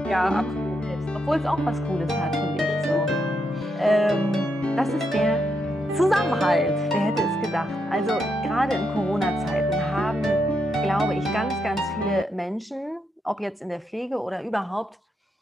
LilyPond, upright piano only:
\new Staff \with { instrumentName = "Upright piano" } { \time 4/4 \key d \phrygian \tempo 4 = 118 a8 d'8 a2 d'4 | \key g \minor bes8 d'8 bes8 d'8 e4. g'8 | e8 cis'8 a8 b16 cis'16 a4. g'8 | bes8 d'8 bes8 c'16 d'16 e4. g'8 |
a8 d'8 a8 d'8 a4. fis'8 | a8 d'8 a8 d'8 g4. g'8 | }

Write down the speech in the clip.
Ja, absolut. Obwohl es auch was Cooles hat, finde ich so. ähm, das ist der Zusammenhalt. Wer hätte es gedacht? Also gerade in Corona-Zeiten haben, glaube ich, ganz, ganz viele Menschen, ob jetzt in der Pflege oder überhaupt,